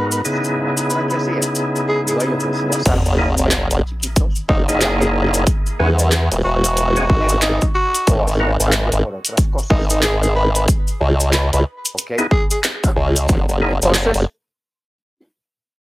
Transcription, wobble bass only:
0, 0, Header, 1, 2, 480
1, 0, Start_track
1, 0, Tempo, 652174
1, 183, Time_signature, 4, 2, 24, 8
1, 10523, End_track
2, 0, Start_track
2, 0, Title_t, "Wobble bass"
2, 0, Program_c, 0, 39
2, 2104, Note_on_c, 0, 30, 96
2, 2226, Note_off_c, 0, 30, 0
2, 2250, Note_on_c, 0, 30, 95
2, 2466, Note_off_c, 0, 30, 0
2, 2488, Note_on_c, 0, 30, 96
2, 2705, Note_off_c, 0, 30, 0
2, 2730, Note_on_c, 0, 30, 101
2, 2808, Note_off_c, 0, 30, 0
2, 3304, Note_on_c, 0, 30, 100
2, 4008, Note_off_c, 0, 30, 0
2, 4265, Note_on_c, 0, 40, 98
2, 4626, Note_off_c, 0, 40, 0
2, 4648, Note_on_c, 0, 28, 100
2, 4727, Note_off_c, 0, 28, 0
2, 4742, Note_on_c, 0, 28, 104
2, 5207, Note_off_c, 0, 28, 0
2, 5223, Note_on_c, 0, 32, 97
2, 5585, Note_off_c, 0, 32, 0
2, 5942, Note_on_c, 0, 32, 96
2, 6065, Note_off_c, 0, 32, 0
2, 6086, Note_on_c, 0, 32, 98
2, 6304, Note_off_c, 0, 32, 0
2, 6327, Note_on_c, 0, 32, 97
2, 6544, Note_off_c, 0, 32, 0
2, 6567, Note_on_c, 0, 32, 95
2, 6647, Note_off_c, 0, 32, 0
2, 7141, Note_on_c, 0, 32, 102
2, 7847, Note_off_c, 0, 32, 0
2, 8100, Note_on_c, 0, 37, 98
2, 8464, Note_off_c, 0, 37, 0
2, 8486, Note_on_c, 0, 37, 96
2, 8566, Note_off_c, 0, 37, 0
2, 9541, Note_on_c, 0, 37, 96
2, 9766, Note_off_c, 0, 37, 0
2, 9781, Note_on_c, 0, 30, 98
2, 9904, Note_off_c, 0, 30, 0
2, 9928, Note_on_c, 0, 30, 100
2, 10145, Note_off_c, 0, 30, 0
2, 10168, Note_on_c, 0, 30, 100
2, 10385, Note_off_c, 0, 30, 0
2, 10408, Note_on_c, 0, 30, 99
2, 10487, Note_off_c, 0, 30, 0
2, 10523, End_track
0, 0, End_of_file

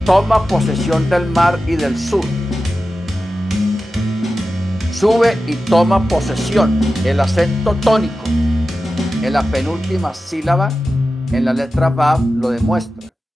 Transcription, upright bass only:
0, 0, Header, 1, 3, 480
1, 0, Start_track
1, 0, Tempo, 431965
1, 1507, Time_signature, 4, 2, 24, 8
1, 14546, End_track
2, 0, Start_track
2, 0, Title_t, "Upright bass"
2, 0, Program_c, 0, 32
2, 66, Note_on_c, 0, 32, 86
2, 532, Note_off_c, 0, 32, 0
2, 545, Note_on_c, 0, 37, 77
2, 1012, Note_off_c, 0, 37, 0
2, 1026, Note_on_c, 0, 36, 91
2, 1491, Note_off_c, 0, 36, 0
2, 1508, Note_on_c, 0, 32, 85
2, 1972, Note_off_c, 0, 32, 0
2, 1987, Note_on_c, 0, 39, 82
2, 2451, Note_off_c, 0, 39, 0
2, 2464, Note_on_c, 0, 37, 83
2, 2929, Note_off_c, 0, 37, 0
2, 2940, Note_on_c, 0, 41, 88
2, 3407, Note_off_c, 0, 41, 0
2, 3419, Note_on_c, 0, 42, 84
2, 3886, Note_off_c, 0, 42, 0
2, 3899, Note_on_c, 0, 44, 83
2, 4193, Note_off_c, 0, 44, 0
2, 4380, Note_on_c, 0, 45, 81
2, 4846, Note_off_c, 0, 45, 0
2, 4863, Note_on_c, 0, 42, 89
2, 5327, Note_off_c, 0, 42, 0
2, 5346, Note_on_c, 0, 40, 78
2, 5636, Note_off_c, 0, 40, 0
2, 5819, Note_on_c, 0, 35, 89
2, 6285, Note_off_c, 0, 35, 0
2, 6301, Note_on_c, 0, 33, 88
2, 6765, Note_off_c, 0, 33, 0
2, 6781, Note_on_c, 0, 35, 93
2, 7245, Note_off_c, 0, 35, 0
2, 7256, Note_on_c, 0, 38, 89
2, 7722, Note_off_c, 0, 38, 0
2, 7729, Note_on_c, 0, 42, 90
2, 8199, Note_off_c, 0, 42, 0
2, 8208, Note_on_c, 0, 37, 80
2, 8678, Note_off_c, 0, 37, 0
2, 8693, Note_on_c, 0, 38, 92
2, 8988, Note_off_c, 0, 38, 0
2, 9168, Note_on_c, 0, 39, 86
2, 9638, Note_off_c, 0, 39, 0
2, 9652, Note_on_c, 0, 41, 86
2, 10120, Note_off_c, 0, 41, 0
2, 10132, Note_on_c, 0, 38, 79
2, 10601, Note_off_c, 0, 38, 0
2, 10614, Note_on_c, 0, 42, 88
2, 11082, Note_off_c, 0, 42, 0
2, 11598, Note_on_c, 0, 49, 67
2, 12037, Note_off_c, 0, 49, 0
2, 12075, Note_on_c, 0, 48, 68
2, 12515, Note_off_c, 0, 48, 0
2, 12556, Note_on_c, 0, 46, 70
2, 12855, Note_off_c, 0, 46, 0
2, 13041, Note_on_c, 0, 48, 83
2, 13480, Note_off_c, 0, 48, 0
2, 13520, Note_on_c, 0, 46, 69
2, 13960, Note_off_c, 0, 46, 0
2, 14000, Note_on_c, 0, 45, 80
2, 14185, Note_off_c, 0, 45, 0
2, 14546, End_track
3, 0, Start_track
3, 0, Title_t, "Muted upright bass strokes"
3, 4219, Note_on_c, 9, 29, 41
3, 4330, Note_off_c, 9, 29, 0
3, 5661, Note_on_c, 9, 29, 39
3, 5772, Note_off_c, 9, 29, 0
3, 9009, Note_on_c, 9, 29, 39
3, 9121, Note_off_c, 9, 29, 0
3, 14546, End_track
0, 0, End_of_file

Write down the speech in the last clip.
toma posesión del mar y del sur, Sube y toma posesión. El acento tónico en la penúltima sílaba, en la letra Vav, lo demuestra.